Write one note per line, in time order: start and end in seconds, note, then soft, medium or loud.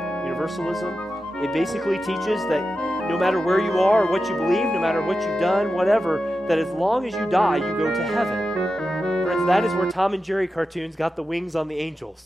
0.00 0.47 G#2 soft
0.00 0.61 F3 soft
0.00 0.12 G#3 soft
0.00 0.58 C#5 soft
0.00 0.37 G#5 medium
0.10 0.24 C#4 soft
0.22 0.36 F4 soft
0.35 0.48 C#4 soft
0.47 0.59 G#3 soft
0.59 1.21 G#2 soft
0.59 0.73 D#3 soft
0.59 1.09 G#3 soft
0.59 1.08 C5 soft
0.59 0.71 A#5 soft
0.72 0.86 G#3 soft
0.72 0.78 C6 soft
0.84 0.98 C4 soft
0.84 0.89 C#6 soft
0.97 1.10 D#4 soft
0.97 1.03 D#6 soft
1.09 1.23 C4 soft
1.09 1.21 C#6 soft
1.22 1.33 G#3 soft
1.22 1.33 C6 soft
1.33 1.97 F#2 soft
1.33 1.59 C#4 soft
1.33 1.61 F#4 soft
1.33 1.60 A#4 soft
1.33 1.57 A#5 soft
1.58 1.84 A#3 soft
1.58 1.85 A#4 soft
1.58 1.83 C#5 soft
1.58 1.64 F#5 medium
1.81 2.05 C#4 soft
1.81 2.06 F#4 soft
1.81 2.06 A#4 soft
1.81 2.07 A#5 soft
2.05 2.69 F#2 soft
2.05 2.31 F#3 soft
2.05 2.32 D#4 soft
2.05 2.31 F#5 soft
2.05 2.28 C6 medium
2.29 2.55 A#3 soft
2.29 2.56 F#4 soft
2.29 2.54 D#5 soft
2.29 2.77 A#5 medium
2.53 2.76 F#3 soft
2.53 2.77 D#4 soft
2.53 2.76 F#5 soft
2.76 3.38 G#2 medium
2.76 3.01 C4 soft
2.76 3.02 D#4 soft
2.76 3.02 C5 soft
2.76 3.02 C6 medium
3.00 3.25 G#3 soft
3.00 3.25 C4 soft
3.00 3.25 D#5 soft
3.00 3.23 G#5 medium
3.23 3.46 C4 soft
3.23 3.47 D#4 soft
3.23 3.46 C5 soft
3.23 3.29 C6 medium
3.46 4.07 G#2 medium
3.46 3.71 F3 soft
3.46 3.72 F4 soft
3.46 3.70 G#4 soft
3.46 3.71 C#6 medium
3.69 3.94 G#3 soft
3.69 3.95 G#4 soft
3.69 3.93 C5 soft
3.69 4.17 C6 medium
3.91 4.15 F3 soft
3.91 4.15 F4 soft
3.91 4.14 G#4 soft
4.15 4.83 F#2 soft
4.15 4.89 A#3 soft
4.15 4.70 F#4 soft
4.15 4.48 D#5 soft
4.15 4.38 A#5 medium
4.39 4.88 G#5 medium
4.50 4.88 C#5 soft
4.86 5.63 G#2 soft
4.86 5.62 G#3 soft
4.86 5.64 F#4 soft
4.86 5.63 C5 soft
4.86 5.13 F#5 medium
5.12 5.64 D#5 soft
5.62 6.88 C#3 soft
5.62 6.31 G#3 soft
5.62 6.88 F4 soft
5.62 6.88 C#5 soft
6.37 6.63 G#3 soft
6.62 6.89 F3 soft
6.88 7.11 G#3 soft
7.12 7.23 G#2 medium
7.12 7.38 G#3 medium
7.12 7.23 G#4 medium
7.12 7.35 G#4 medium
7.12 7.24 G#4 medium
7.36 7.47 F2 medium
7.36 7.62 F3 medium
7.36 7.60 F4 soft
7.36 7.60 F4 medium
7.60 7.71 G#2 medium
7.60 7.87 G#3 medium
7.60 7.86 G#4 soft
7.60 7.86 G#4 medium
7.60 7.72 G#4 medium
7.84 8.08 A#2 medium
7.84 8.10 A#3 medium
7.84 8.08 A#4 medium
7.84 8.11 A#4 medium
8.08 8.54 G#2 medium
8.08 8.54 G#3 medium
8.08 8.57 G#4 medium
8.08 8.58 G#4 medium
8.08 8.55 G#4 medium
8.55 8.80 F#2 medium
8.55 8.65 F#3 medium
8.55 8.80 F#4 medium
8.55 8.66 F#4 medium
8.55 8.81 F#4 medium
8.78 9.03 D#2 medium
8.78 9.03 D#3 medium
8.78 9.03 D#4 medium
8.78 9.01 D#4 medium
9.01 9.26 F#2 medium
9.01 9.26 F#3 medium
9.01 9.24 F#4 medium
9.24 9.92 F2 medium
9.24 9.92 F3 medium
9.24 9.92 F4 medium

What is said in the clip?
Universalism. It basically teaches that no matter where you are or what you believe, no matter what you've done, whatever, that as long as you die, you go to heaven. Friends, that is where Tom and Jerry cartoons got the wings on the angels.